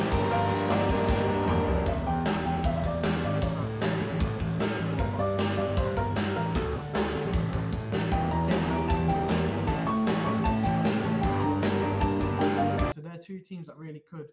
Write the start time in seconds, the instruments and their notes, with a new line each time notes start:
Already playing: clean electric guitar E3 G3 C4 E4 A4, overdriven electric guitar G3 C4 E4, upright piano G5, glockenspiel C6
0.03 snare
0.10 fingered electric bass G1, overdriven electric guitar G2, clean electric guitar G2 D3 F3 A#3 D4 A#4, glockenspiel A#5, kick, crash
0.30 fingered electric bass G1, clean electric guitar G2 D3 F3 A#3 D4 A#4, overdriven electric guitar G2, upright piano F5
0.50 fingered electric bass G2, overdriven electric guitar G4, ride
0.69 fingered electric bass G1, clean electric guitar F3 A#3 D4 A#4, overdriven electric guitar A#3, upright piano D5, snare, ride
0.88 fingered electric bass G2, clean electric guitar F3 A#3 D4 A#4, overdriven electric guitar D4, kick, ride
1.07 fingered electric bass G1, clean electric guitar F3 A#3 D4 A#4, overdriven electric guitar G4, kick, snare
1.29 fingered electric bass G2, overdriven electric guitar D4
1.47 fingered electric bass G1, clean electric guitar G2 D3 F3 A#3 D4 A#4, overdriven electric guitar A#3, mid tom
1.66 fingered electric bass F1, clean electric guitar F3 A#3 D4 A#4, overdriven electric guitar D4, floor tom
1.86 fingered electric bass E1, upright piano E5, kick, open hi-hat
2.06 fingered electric bass E2, upright piano G5, open hi-hat
2.25 fingered electric bass E1, snare, open hi-hat
2.45 fingered electric bass E2, upright piano G5, open hi-hat
2.55 fingered electric bass E1
2.64 fingered electric bass E2, upright piano E5, kick, open hi-hat
2.77 upright piano E5
2.84 fingered electric bass E1, upright piano D5, kick, open hi-hat
3.03 fingered electric bass E2, snare, open hi-hat
3.23 fingered electric bass G#1, upright piano D5, open hi-hat
3.42 fingered electric bass A1, upright piano C#5, kick, open hi-hat
3.62 fingered electric bass A2, open hi-hat
3.81 fingered electric bass A1, upright piano C#5, snare, open hi-hat
4.01 fingered electric bass A2, open hi-hat
4.10 fingered electric bass A1
4.20 fingered electric bass A2, kick, open hi-hat
4.40 fingered electric bass A1, kick, open hi-hat
4.59 fingered electric bass A2, snare, open hi-hat
4.79 fingered electric bass A1, open hi-hat
4.99 fingered electric bass G1, upright piano A#4, kick, open hi-hat
5.19 fingered electric bass G2, upright piano D5, open hi-hat
5.38 fingered electric bass G1, snare, open hi-hat
5.57 fingered electric bass G2, upright piano D5, open hi-hat
5.68 fingered electric bass G1
5.77 fingered electric bass G2, upright piano C5, kick, open hi-hat
5.97 fingered electric bass G1, upright piano A#4, kick, open hi-hat
6.16 fingered electric bass G2, snare, open hi-hat
6.36 fingered electric bass A1, upright piano A#4, open hi-hat
6.55 fingered electric bass D2, upright piano A4, kick, open hi-hat
6.75 fingered electric bass D3, open hi-hat
6.94 fingered electric bass D2, upright piano A4, snare, open hi-hat
7.14 fingered electric bass D3, open hi-hat
7.24 fingered electric bass A#1
7.33 fingered electric bass A1, kick, open hi-hat
7.53 fingered electric bass A1, kick, open hi-hat
7.72 fingered electric bass A2, kick
7.92 fingered electric bass A1, snare
8.12 fingered electric bass E1, overdriven electric guitar E2 E3 A#3, clean electric guitar E3, upright piano G5, kick, open hi-hat
8.31 overdriven electric guitar E2 E3, fingered electric bass E2, upright piano A#5, open hi-hat
8.51 fingered electric bass E1, overdriven electric guitar E2 E3 A#3, clean electric guitar E4, snare, open hi-hat
8.70 fingered electric bass E2, overdriven electric guitar E2 E3, clean electric guitar G4, upright piano A#5, open hi-hat
8.80 fingered electric bass E1
8.88 fingered electric bass E2, overdriven electric guitar E2 E3, clean electric guitar E4, upright piano A5, kick, open hi-hat
9.08 fingered electric bass E1, overdriven electric guitar E2 E3 A#3, clean electric guitar E3, upright piano G5, kick, open hi-hat
9.29 fingered electric bass E2, overdriven electric guitar E2 E3, clean electric guitar A#3, snare, open hi-hat
9.47 fingered electric bass G1, overdriven electric guitar E2 E3, clean electric guitar E4, open hi-hat
9.67 fingered electric bass A1, clean electric guitar A2, overdriven electric guitar A2 A3 C#4, upright piano A5, kick, open hi-hat
9.87 fingered electric bass A2, overdriven electric guitar A2 A3, upright piano C#6, open hi-hat
10.07 fingered electric bass A1, overdriven electric guitar A2 A3 C#4, clean electric guitar C#4, snare, open hi-hat
10.25 overdriven electric guitar A2 A3, fingered electric bass A2, clean electric guitar E4, upright piano C#6, open hi-hat
10.37 fingered electric bass A1
10.44 fingered electric bass A2, overdriven electric guitar A2 A3, clean electric guitar C#4, upright piano A5, kick, open hi-hat
10.63 fingered electric bass A1, overdriven electric guitar A2 A3 C#4, clean electric guitar E3, upright piano G5, kick, open hi-hat
10.84 fingered electric bass A2, overdriven electric guitar A2 A3, clean electric guitar A3, snare, open hi-hat
11.03 fingered electric bass A1, overdriven electric guitar A2 A3, clean electric guitar C#4, open hi-hat
11.21 fingered electric bass G1, clean electric guitar G2, overdriven electric guitar G3 D4 G4, upright piano G5, kick, open hi-hat
11.40 fingered electric bass G2, overdriven electric guitar G3 D4, upright piano A#5, open hi-hat
11.62 fingered electric bass G1, overdriven electric guitar G3 D4 G4, clean electric guitar A#3, snare, open hi-hat
11.80 fingered electric bass G2, overdriven electric guitar G3 D4, clean electric guitar D4, upright piano A#5, open hi-hat
11.91 fingered electric bass G1
12.00 fingered electric bass G2, overdriven electric guitar G3 D4, clean electric guitar A#3, upright piano A5, kick, open hi-hat
12.20 fingered electric bass G1, clean electric guitar D3, overdriven electric guitar G3 D4 G4, kick, open hi-hat
12.39 fingered electric bass G2, clean electric guitar G3, overdriven electric guitar G3 D4, upright piano G5, snare, open hi-hat
12.57 fingered electric bass G1, overdriven electric guitar G3 D4, clean electric guitar A#3, upright piano F5, open hi-hat
12.77 fingered electric bass D2, overdriven electric guitar D3 D4 F4, clean electric guitar D3, upright piano D5, kick, open hi-hat